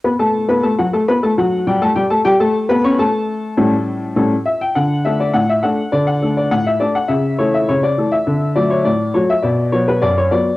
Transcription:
X:1
M:2/4
L:1/16
Q:1/4=102
K:D
V:1 name="Upright piano"
[B,Bb] [A,Aa]2 [B,Bb] [A,Aa] [F,Ff] [A,Aa] [B,Bb] | [A,Aa] [F,Ff]2 [G,Gg] [A,Aa] [G,Gg] [A,Aa] [G,Gg] | [A,Aa]2 [B,Bb] [Ccc'] [A,Aa]4- | [A,Aa]6 e g |
f2 e d f e f2 | d f2 d f e d f | e2 c e c d2 e- | e2 d c d2 c e |
d2 c B d c d2 |]
V:2 name="Upright piano"
z8 | z8 | z8 | [A,,G,CA]2 z2 [A,,G,CA]2 z2 |
D,2 [A,DA]2 A,,2 [A,DA]2 | D,2 [A,DA]2 A,,2 [A,DA]2 | C,2 [E,A,A]2 C,2 [E,A,A]2 | D,2 [F,A,F]2 A,,2 [F,A,F]2 |
B,,2 [F,B,F]2 F,,2 [F,B,F]2 |]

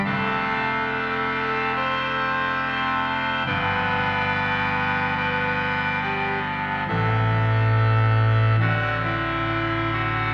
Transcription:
X:1
M:4/4
L:1/8
Q:1/4=70
K:Ddor
V:1 name="Pipe organ"
[Afa]4 [cac']4 | [Bgb]4 [Bgb]2 [Gdg] z | [Aea]4 [^Fd^f] [Ee]2 [Ff] |]
V:2 name="Pipe organ" clef=bass
[F,,,F,,A,CD]8 | [G,,,G,,F,B,D]8 | [A,,,A,,E,C]4 [A,,,A,,D,CD]4 |]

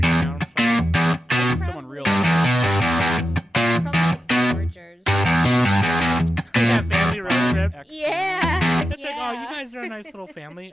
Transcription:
X:1
M:4/4
L:1/8
Q:1/4=161
K:Em
V:1 name="Overdriven electric guitar" clef=bass
E,, E,, z ^A,, E,, E,, z B,, | E,, z2 G,, E,, B,, G,, E,, | E,, E,, z ^A,, E,, E,, z B,, | E,, z2 G,, E,, B,, G,, E,, |
E,, E,, z ^A,, E,, E,, z B,, | E,, z4 E,, E,, E,, |]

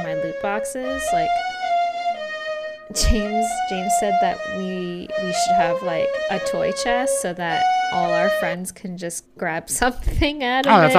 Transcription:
X:1
M:2/4
L:1/16
Q:1/4=112
K:Ebdor
V:1 name="Violin section"
d4 z2 e2 | f2 g2 f2 f2 | e4 z2 e2 | f2 g2 f2 f2 |
e4 z2 e2 | f2 c2 d2 e2 | d6 z2 | [K:D#m] f4 d3 c |]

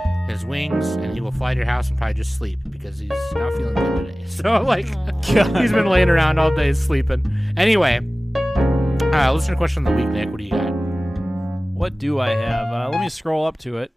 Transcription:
X:1
M:4/4
L:1/8
Q:"Swing" 1/4=92
K:Bbm
V:1 name="Grand piano"
[e=a]6 z2 | z d B B z4 | z d B B z4 | z d B B z4 |
z4 z d f a |]
V:2 name="Grand piano"
z2 [G,=A,CE] z4 z | z3 [F,A,CD] z4 | [F,A,B,D]3 z4 z | z2 [F,A,CD]3 z [F,A,CE] z |
[F,A,CD]3 z4 z |]
V:3 name="Upright bass" clef=bass
F,,3 C, C,,4 | D,,2 (3E,, D,, B,,, F,,2 D,,2 | B,,,2 C,,2 D,,2 A,,,2 | B,,,2 C,,2 D,,2 E,,2 |
F,,2 G,,2 A,,2 B,,2 |]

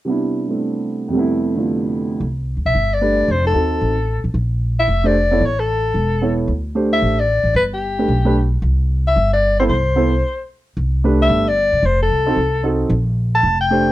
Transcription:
X:1
M:4/4
L:1/8
Q:"Swing" 1/4=224
K:C
V:1 name="Soprano saxophone"
z8 | z8 | z3 e2 d3 | c A6 z |
z3 e2 d3 | ^c A6 z | z3 e2 d3 | B G6 z |
z3 e2 d2 c | c6 z2 | z3 e2 d3 | c A6 z |
z3 a2 g3 |]
V:2 name="Grand piano"
[C,G,B,DE]3 [G,A,CD]4- [G,A,CD] | [F,,C,G,A,B,E]3 [D,A,B,F]4- [D,A,B,F] | z6 [A,DGB]2 | z2 [C_E_GA]3 z3 |
z4 z [A,DGc] z [B,EA_d] | z6 [B,EA^c]2 | z2 [A,DGc]3 z3 | z3 [A,DGB] z [A,DGB] z2 |
z6 z [B,EAc] | z2 [B,EAc] z4 z | z2 [A,DGB]3 z3 | z3 [C_E_GA] z2 [CEGA]2 |
z6 [A,DGc]2 |]
V:3 name="Upright bass" clef=bass
z8 | z8 | C,,2- (3C,, D,, B,,, G,,,4 | F,,,2 _E,,2 A,,,3 A,,, |
_B,,,4 F,,,4 | A,,,4 E,,,4 | D,,4 A,,,3 A,,, | G,,,4 B,,,4 |
C,,4 G,,,4 | C,,4 z4 | C,,4 G,,,3 C,, | F,,,2 C,,2 C,,4 |
_B,,,4 F,,,4 |]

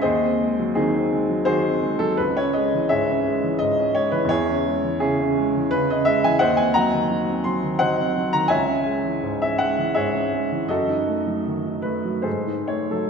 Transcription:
X:1
M:3/4
L:1/16
Q:1/4=84
K:C#m
V:1 name="Grand piano"
[G^Bd]4 [^B,DG]4 [FGB]3 A | B c d2 [Gce]4 d2 c B | [EGc]4 [CEG]4 B d e g | [=c_e_g] ^g [e_g^a]4 =c'2 [ceg]3 a |
[ceg]4- [ceg] e f2 [Gce]2 z2 | [FAd]6 B2 [GA^B]2 c A |]
V:2 name="Grand piano" clef=bass
D,, ^B, G, F, D, B, G, F, D, B, G, F, | C,, C G, E, G,, C G, E, G,, C G, E, | E,, C G, E, C, C G, E, C, C G, E, | _E,, =C _G, _E, G, C G, E, G, C G, E, |
C,, C G, E, G,, C G, E, G,, C G, E, | F,, D A, F, D, D A, F, G,, D A, F, |]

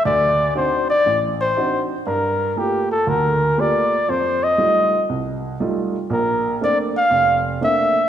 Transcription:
X:1
M:4/4
L:1/8
Q:"Swing" 1/4=119
K:F
V:1 name="Flugelhorn"
d2 c d2 c2 z | B2 G A B2 d2 | c _e3 z4 | B2 d f2 z e2 |]
V:2 name="Upright piano"
D,,2 [CD_E^F] z A,,,2 [CDEF] z | G,,2 [A,B,FG] z [D,,D,]2 [A,B,FG] z | F,,2 [G,A,_EF] z C,,2 [G,A,EF] z | B,,,2 [A,B,CD] z F,,,2 [A,B,CD] z |]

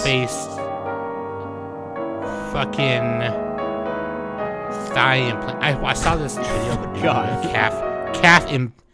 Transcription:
X:1
M:4/4
L:1/16
Q:1/4=112
K:D#phr
V:1 name="Grand piano"
[=Gd]4 [Gc]2 [CA]8 [Ec]2 | [DB]4 [Ge]4 [Gd]2 [Ec]2 [DB]4 | [Gd]4 [Ec]2 [DB]8- [DB] [Fd] | [Fc]4 [Af]4 [Ge]2 [Fd]2 [Ec]4 |]
V:2 name="Grand piano" clef=bass
=G,,, D, [A,C] =G,, D, G,, A, D, G,,, G,, [A,C] D, G,, D, [A,C] G,, | G,,, D, [G,B,] D,, D, D,, [G,B,] D, D,, D, [G,B,] D,, D, D,, [G,B,] D, | B,,, D, [G,B,] B,, D, B,, [G,B,] D, B,,, B,, [G,B,] D, B,, D, [G,B,] B,, | [F,,,F,,] F, [F,A,] C, F, C, [F,A,] F, B,,, F, [F,A,] F,, F, F,, [F,A,] F, |]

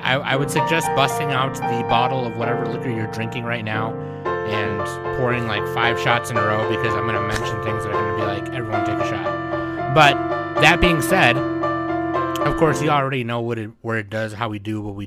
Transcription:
X:1
M:4/4
L:1/16
Q:1/4=114
K:F
V:1 name="Upright piano"
z4 [db]2 [Bg]2 [Bf]4 [Bg]2 [Bg]2- | [Bg]2 [Af]12 z2 | [FAc]2 [FAc]2 [FAd]2 [FAc]2 [FAc]2 [FAc]2 [FAc]2 [FAd]2 | [FAd]2 [FAc]2 [FAc]2 [FAd]2 [FAc]2 [FAc]2 [FAc]2 [EFd]2- |
[EFd]2 [EFf]2 [EFd]2 [EFd]2 [EFd]2 [EFf]2 [EFf]2 [EFd]2 | [EFd]2 [EFd]2 [EFd]2 [EFd]2 [EFd]2 [EFf]2 [EFc]2 [EFd]2 | [FAc]2 z12 z2 |]
V:2 name="Upright piano"
z2 [D,B,C]2 z6 [D,B,C]2 z4 | z2 [D,B,C]6 z4 [D,B,C]2 z2 | z16 | z16 |
z16 | z16 | F,,2 z12 z2 |]
V:3 name="Picked electric bass" clef=bass
B,,,2 z B,,, B,,,2 B,,,2 B,,,2 B,,,2 B,,,2 A,,,2 | B,,,2 z B,,, B,,,2 B,,,2 B,,,2 B,,,2 B,,,2 G,,,2 | F,,,2 z F,,, F,,,2 F,,,2 F,,,2 F,,,2 F,,,2 G,,,2 | F,,,2 z F,,, F,,,2 F,,,2 F,,,2 F,,,2 F,,,2 F,,,2- |
F,,,2 z F,,, F,,,2 F,,,2 F,,,2 F,,,2 F,,,2 G,,,2 | F,,,2 z F,,, F,,,2 F,,,2 F,,,2 F,,,2 F,,,2 G,,,2 | F,,,2 z12 z2 |]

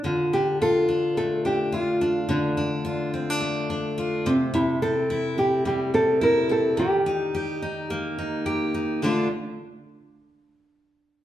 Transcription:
X:1
M:4/4
L:1/16
Q:"Swing 16ths" 1/4=107
K:Dm
V:1 name="Nylon-string guitar"
F2 G2 A4 A2 G2 F4 | D12- D2 C2 | E2 A4 G2 G2 A2 B2 A2 | G12- G2 z2 |
D2 z12 z2 |]
V:2 name="Steel-string acoustic guitar"
D,2 D2 F2 D2 A,2 D2 F2 D2 | D,2 D2 F2 C D A,2 D2 F2 C,2 | C,2 C2 E2 C2 G,2 C2 E2 C2 | _E,2 _E2 G2 E2 B,2 E2 G2 E2 |
[D,A,DF]2 z12 z2 |]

